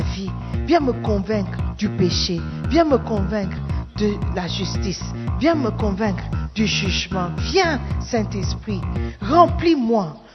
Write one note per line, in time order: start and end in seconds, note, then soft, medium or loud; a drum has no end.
0.01 0.12 A#1 loud
0.01 kick loud
0.27 0.39 A#1 medium
0.41 0.52 A#1 medium
0.54 0.65 A#2 medium
0.54 kick loud
0.80 0.91 A#1 medium
0.93 1.05 A#2 medium
1.06 1.18 A#1 loud
1.06 kick loud
1.33 1.44 A#1 medium
1.46 1.57 A#1 medium
1.59 1.70 A#1 loud
1.59 kick loud
1.85 1.97 A#2 medium
1.99 2.10 A#2 medium
2.12 2.23 D#2 medium
2.12 kick loud
2.38 2.49 D#2 medium
2.51 2.63 D#2 medium
2.64 2.76 D#2 loud
2.64 kick loud
2.91 3.02 D#2 medium
3.04 3.15 D#2 medium
3.17 3.28 D#2 loud
3.17 kick loud
3.43 3.55 D#2 medium
3.56 3.68 C#2 medium
3.69 3.81 A#1 medium
3.69 kick loud
3.96 4.07 A#1 medium
4.09 4.20 A#1 medium
4.22 4.33 A#1 medium
4.22 kick loud
4.48 4.60 A#1 medium
4.62 4.73 A#1 medium
4.75 4.86 A#2 medium
4.75 kick loud
5.01 5.12 A#1 medium
5.14 5.26 A#2 medium
5.27 5.39 A#1 loud
5.27 kick loud
5.54 5.65 A#2 medium
5.67 5.78 A#1 medium
5.80 5.91 A#1 loud
5.80 kick loud
6.06 6.18 A#1 medium
6.19 6.31 G#1 medium
6.33 6.44 D#2 loud
6.33 kick loud
6.59 6.70 D#2 medium
6.72 6.83 D#2 medium
6.85 6.97 D#2 loud
6.85 kick loud
7.12 7.23 D#2 medium
7.25 7.36 D#2 medium
7.38 7.49 D#2 loud
7.38 kick loud
7.64 7.76 D#2 medium
7.77 7.89 C#2 medium
7.91 8.02 A#1 loud
7.91 kick loud
8.17 8.28 A#1 medium
8.30 8.41 A#1 medium
8.43 8.55 A#1 loud
8.43 kick loud
8.69 8.81 A#1 medium
8.83 8.94 A#1 medium
8.83 kick medium
8.96 9.07 A#2 loud
8.96 kick loud
9.22 9.33 A#1 medium
9.35 9.47 A#2 medium
9.48 9.60 A#1 loud
9.48 kick loud